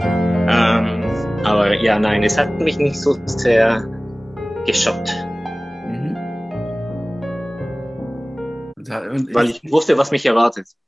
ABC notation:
X:1
M:6/8
L:1/16
Q:3/8=55
K:Fm
V:1 name="Grand piano"
[=Acf]2 [Ace]4 [FBd]2 c2 d2 | [Acf]6 z6 | A B c f a2 g4 f2 | e4 d2 c4 B2 |]
V:2 name="Grand piano" clef=bass
[F,,,F,,F,=A,C]6 [B,,,,B,,,F,B,D]6 | [C,,,C,,F,A,C]6 [C,,,C,,=E,G,C]6 | F,,,2 [F,A,C]6 [F,A,C]4 | B,,,2 [F,B,D]4 C,,2 [=E,B,C]4 |]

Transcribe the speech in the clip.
Ähm, aber ja, nein, es hat mich nicht so sehr geschockt. Mhm. Und Weil ich wusste, was mich erwartet.